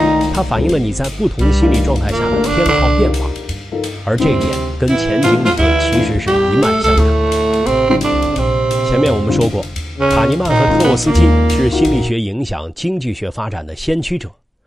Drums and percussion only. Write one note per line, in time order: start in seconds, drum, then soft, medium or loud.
0.21 snare soft
0.21 ride soft
0.34 hi-hat pedal medium
0.34 ride medium
0.69 ride soft
1.04 cross-stick medium
1.04 hi-hat pedal medium
1.04 ride medium
1.39 ride soft
1.74 hi-hat pedal medium
1.74 ride medium
1.96 ride soft
2.09 ride medium
2.44 cross-stick medium
2.44 hi-hat pedal medium
2.44 ride medium
2.66 kick medium
2.66 ride medium
3.14 hi-hat pedal medium
3.14 ride medium
3.36 ride soft
3.49 ride medium
3.84 cross-stick medium
3.84 hi-hat pedal soft
3.84 ride medium
4.18 ride medium
4.40 snare soft
4.53 hi-hat pedal medium
4.53 ride medium
4.88 ride soft
5.23 cross-stick medium
5.23 hi-hat pedal medium
5.23 ride medium
5.45 snare medium
5.57 ride medium
5.92 hi-hat pedal medium
5.92 ride medium
6.15 kick soft
6.27 ride soft
6.63 cross-stick medium
6.63 hi-hat pedal medium
6.63 ride medium
6.84 snare soft
6.84 ride soft
6.97 ride medium
7.32 hi-hat pedal medium
7.32 ride medium
7.53 ride soft
7.66 ride medium
8.01 cross-stick medium
8.01 hi-hat pedal medium
8.01 ride medium
8.22 ride soft
8.36 ride medium
8.71 hi-hat pedal medium
8.71 ride medium
9.06 ride medium
9.41 cross-stick medium
9.41 hi-hat pedal soft
9.41 ride medium
9.63 ride soft
9.76 ride medium
10.10 hi-hat pedal medium
10.10 ride medium
10.32 ride soft
10.45 ride medium
10.67 kick medium
10.80 cross-stick medium
10.80 hi-hat pedal medium
10.80 ride medium
11.02 ride soft
11.15 ride medium
11.50 hi-hat pedal medium
11.50 ride medium
11.85 ride medium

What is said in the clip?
它反映了你在不同心理状态下的偏好变化，而这一点跟前景理论其实是一脉相承的。前面我们说过，卡尼曼和特沃斯基是心理学影响经济学发展的先驱者。